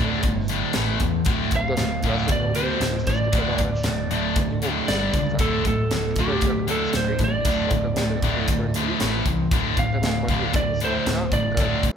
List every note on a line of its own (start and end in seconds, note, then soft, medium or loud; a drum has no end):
0.00 0.17 D1 medium
0.00 0.22 D2 medium
0.00 0.23 A2 medium
0.00 0.23 D3 loud
0.00 0.45 D5 loud
0.23 0.62 G1 medium
0.23 0.47 D2 medium
0.23 0.47 A2 medium
0.23 kick medium
0.23 closed hi-hat medium
0.48 0.74 D2 medium
0.48 0.74 A2 medium
0.48 0.74 D3 medium
0.48 closed hi-hat medium
0.73 0.95 A1 medium
0.73 0.99 A2 medium
0.73 0.99 E3 medium
0.73 1.00 A3 loud
0.73 snare loud
0.73 closed hi-hat medium
1.00 1.20 E2 medium
1.00 1.24 A2 medium
1.00 1.24 E3 medium
1.00 kick medium
1.00 closed hi-hat medium
1.25 1.46 D1 medium
1.25 1.51 D2 medium
1.25 1.51 A2 medium
1.25 1.51 D3 medium
1.25 kick loud
1.25 closed hi-hat medium
1.51 1.72 D1 medium
1.51 1.76 D2 medium
1.51 1.77 A2 medium
1.51 kick medium
1.51 closed hi-hat medium
1.56 2.31 F5 loud
1.77 1.98 D1 medium
1.77 2.01 D2 medium
1.77 2.02 A2 medium
1.77 snare loud
1.77 closed hi-hat medium
2.03 2.24 D1 medium
2.03 2.29 D2 medium
2.03 2.29 A2 loud
2.03 2.29 D3 loud
2.03 kick medium
2.03 closed hi-hat medium
2.28 2.68 D2 medium
2.28 2.54 D2 medium
2.28 2.53 A2 medium
2.28 2.55 D5 medium
2.28 kick loud
2.28 closed hi-hat medium
2.55 2.80 D2 medium
2.55 2.80 A2 medium
2.55 2.81 D3 medium
2.55 3.09 C5 medium
2.55 closed hi-hat medium
2.80 3.00 D1 medium
2.80 3.06 D2 medium
2.80 3.06 A2 medium
2.80 snare loud
2.80 closed hi-hat medium
3.07 3.27 A1 medium
3.07 3.31 D2 medium
3.07 3.32 A2 medium
3.07 4.58 D5 medium
3.07 kick medium
3.07 closed hi-hat medium
3.32 3.53 D1 medium
3.32 3.57 D2 medium
3.32 3.58 A2 medium
3.32 3.58 D3 medium
3.32 kick loud
3.32 closed hi-hat medium
3.58 3.78 D1 medium
3.58 3.83 D2 medium
3.58 3.83 A2 medium
3.58 kick medium
3.58 closed hi-hat medium
3.83 4.04 D1 medium
3.83 4.08 D2 medium
3.83 4.08 A2 medium
3.83 snare loud
3.83 closed hi-hat medium
4.10 4.29 D1 loud
4.10 4.35 D2 medium
4.10 4.35 A2 medium
4.10 4.36 D3 loud
4.10 closed hi-hat medium
4.36 4.75 D2 medium
4.36 4.60 D2 medium
4.36 4.60 A2 medium
4.36 kick loud
4.36 closed hi-hat medium
4.62 4.87 D2 medium
4.62 4.87 A2 medium
4.62 4.87 D3 medium
4.62 closed hi-hat medium
4.88 5.07 G1 medium
4.88 5.13 G2 medium
4.88 5.13 D3 medium
4.88 5.13 G3 medium
4.88 5.36 D5 loud
4.88 snare loud
4.88 closed hi-hat medium
5.14 5.33 C#2 medium
5.14 5.37 G2 medium
5.14 5.38 D3 medium
5.14 kick medium
5.14 closed hi-hat medium
5.39 5.59 D1 medium
5.39 5.64 D2 medium
5.39 5.64 A2 medium
5.39 5.64 D3 medium
5.39 5.64 A4 loud
5.39 kick loud
5.39 closed hi-hat medium
5.65 5.84 D1 medium
5.65 5.89 D2 medium
5.65 5.89 A2 medium
5.65 6.19 A4 loud
5.65 kick medium
5.65 closed hi-hat medium
5.91 6.11 D1 medium
5.91 6.15 D2 medium
5.91 6.15 A2 medium
5.91 snare loud
5.91 closed hi-hat medium
6.16 6.36 D1 medium
6.16 6.42 D2 medium
6.16 6.42 A2 medium
6.16 6.42 D3 medium
6.16 kick medium
6.16 closed hi-hat medium
6.20 6.67 G4 medium
6.41 6.81 D2 medium
6.41 6.66 D2 medium
6.41 6.66 A2 medium
6.41 kick loud
6.41 closed hi-hat medium
6.67 6.92 D2 medium
6.67 6.92 A2 medium
6.67 6.92 D3 medium
6.67 6.96 A4 medium
6.67 closed hi-hat medium
6.93 7.13 D1 medium
6.93 7.17 D2 medium
6.93 7.17 A2 medium
6.93 7.19 C5 medium
6.93 snare loud
6.93 closed hi-hat medium
7.19 7.39 A1 medium
7.19 7.43 D2 medium
7.19 7.43 A2 medium
7.19 kick medium
7.19 closed hi-hat medium
7.24 8.72 D5 medium
7.45 7.65 D1 medium
7.45 7.69 D2 medium
7.45 7.69 A2 medium
7.45 7.70 D3 loud
7.45 kick loud
7.45 closed hi-hat medium
7.71 7.90 D1 medium
7.71 7.94 D2 medium
7.71 7.94 A2 medium
7.71 kick medium
7.71 closed hi-hat medium
7.96 8.16 D1 medium
7.96 8.20 D2 medium
7.96 8.21 A2 medium
7.96 snare loud
7.96 closed hi-hat medium
8.22 8.42 D1 medium
8.22 8.48 D2 medium
8.22 8.48 A2 loud
8.22 8.48 D3 loud
8.22 kick medium
8.22 closed hi-hat medium
8.48 8.87 D2 medium
8.48 8.73 D2 medium
8.48 8.73 A2 medium
8.48 kick loud
8.48 closed hi-hat medium
8.74 8.99 D2 medium
8.74 8.99 A2 medium
8.74 9.00 D3 medium
8.74 closed hi-hat medium
9.00 9.20 A1 medium
9.00 9.25 A2 medium
9.00 9.25 E3 medium
9.00 9.25 A3 medium
9.00 snare loud
9.00 closed hi-hat medium
9.26 9.45 C2 medium
9.26 9.50 A2 medium
9.26 9.50 E3 medium
9.26 kick medium
9.26 closed hi-hat medium
9.51 9.71 D1 loud
9.51 9.76 D2 medium
9.51 9.76 A2 medium
9.51 9.77 D3 loud
9.51 kick loud
9.51 closed hi-hat medium
9.77 9.97 D1 medium
9.77 10.01 D2 medium
9.77 10.01 A2 medium
9.77 10.55 F5 loud
9.77 kick medium
9.77 closed hi-hat medium
10.02 10.22 D1 medium
10.02 10.28 A2 medium
10.02 snare loud
10.02 closed hi-hat medium
10.06 10.28 D2 medium
10.28 10.48 D1 medium
10.28 10.53 D2 medium
10.28 10.53 A2 medium
10.28 10.53 D3 loud
10.28 kick medium
10.28 closed hi-hat medium
10.53 10.93 D2 medium
10.53 10.78 D2 medium
10.53 10.78 A2 medium
10.53 10.79 D5 medium
10.53 kick loud
10.53 closed hi-hat medium
10.80 11.05 D2 medium
10.80 11.05 A2 medium
10.80 11.06 D3 medium
10.80 closed hi-hat medium
10.84 11.35 C5 medium
11.06 11.26 D1 medium
11.06 11.30 D2 medium
11.06 11.30 A2 medium
11.06 snare loud
11.06 closed hi-hat medium
11.32 11.51 A1 medium
11.32 11.56 D2 medium
11.32 11.56 A2 medium
11.32 11.91 D5 medium
11.32 kick medium
11.32 closed hi-hat medium
11.57 11.76 D1 loud
11.57 11.83 D2 medium
11.57 11.83 A2 medium
11.57 kick loud
11.57 closed hi-hat medium
11.61 11.84 D3 medium
11.83 11.91 D1 medium
11.83 11.91 D2 medium
11.83 kick medium
11.83 closed hi-hat medium
11.88 11.91 A2 medium